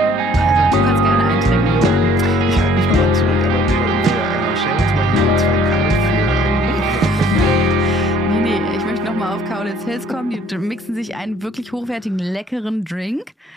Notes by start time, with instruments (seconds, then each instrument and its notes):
Already playing: fingered electric bass G#1, clean electric guitar G#2 G3 D#4, string section G3 C4 D#4, tine electric piano A#3 D#4 C5, soft synth lead D#5
0.00 clean electric guitar C4
0.18 clean electric guitar D#4, soft synth lead G#5
0.34 fingered electric bass F1, clean electric guitar G3, soft synth lead G#5, kick, closed hi-hat
0.56 clean electric guitar D#4
0.70 fingered electric bass G1, clean electric guitar G2 C#4, string section G3 C#4 F4 A#4, tine electric piano A3 C#4 F4 G4 C#5, soft synth lead D#6, closed hi-hat
0.76 tine electric piano A#3
0.91 clean electric guitar F3
1.09 clean electric guitar A#3
1.29 clean electric guitar C#4
1.45 fingered electric bass A#1, clean electric guitar F3, kick, closed hi-hat
1.66 clean electric guitar C#4
1.81 fingered electric bass F#1, string section F#3 G#3 E4, clean electric guitar F#3 G#4, tine electric piano A3 E4 F#4 G#4, snare, closed hi-hat
1.85 tine electric piano A#3 C#5
2.03 clean electric guitar A#3
2.22 clean electric guitar E4
2.41 clean electric guitar G#4
2.56 fingered electric bass F#1, clean electric guitar A#3, kick, closed hi-hat
2.76 clean electric guitar G#4
2.91 string section F3 D#4 G4, clean electric guitar F3, tine electric piano G#3 D#4 F4, kick, closed hi-hat
2.95 fingered electric bass F1, clean electric guitar G4, tine electric piano G4 C5
3.13 clean electric guitar G#3
3.32 clean electric guitar D#4
3.50 clean electric guitar G4
3.68 clean electric guitar G#3, kick, closed hi-hat
3.87 clean electric guitar G4
4.04 clean electric guitar F3 G4, snare, closed hi-hat
4.24 clean electric guitar G#3
4.42 clean electric guitar D#4
4.60 clean electric guitar G4
4.79 fingered electric bass G1, clean electric guitar G#3, kick, closed hi-hat
4.97 clean electric guitar G4
5.13 clean electric guitar F3 G4, tine electric piano G#3 D#4 F4, closed hi-hat
5.18 fingered electric bass F1, tine electric piano G4 D5
5.28 tine electric piano D#5
5.36 clean electric guitar G#3
5.54 clean electric guitar D#4
5.72 clean electric guitar G4
5.90 fingered electric bass G#1, clean electric guitar G#3, kick, closed hi-hat
6.10 clean electric guitar G4
6.27 fingered electric bass C2, clean electric guitar F3 G4
6.46 clean electric guitar G#3
6.63 clean electric guitar D#4
6.82 clean electric guitar G4
7.02 fingered electric bass G1, clean electric guitar G#3, snare
7.20 clean electric guitar G4, snare
7.31 clean electric guitar F3, tine electric piano G#3
7.35 clean electric guitar G#3, string section G#3, tine electric piano D#4, kick, crash
7.39 fingered electric bass F1, string section F3 D#4 G4, clean electric guitar D#4, tine electric piano F4
7.43 tine electric piano G4 C5, clean electric guitar G4